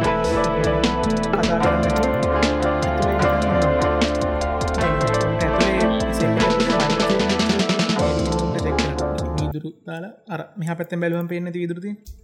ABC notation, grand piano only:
X:1
M:4/4
L:1/16
Q:1/4=151
K:Ddor
V:1 name="Grand piano"
[E,EAB]2 z [E,EAd]2 z [E,EAd]6 z4 | [D,CFd]2 z [D,CFA]3 z [D,CF^G]2 z [D,CFd]4 z2 | [D,CFd]2 z [D,CFd]2 z [D,CFd]6 z4 | [A,Ace]2 z [A,Acd]3 z [A,Acd]2 z [A,Acd]4 z2 |
[E,EAB]2 z [E,EAd]2 z [E,EAd]6 z4 | [D,CFd]2 z [D,CFA]3 z [D,CF^G]2 z [D,CFd]4 z2 |]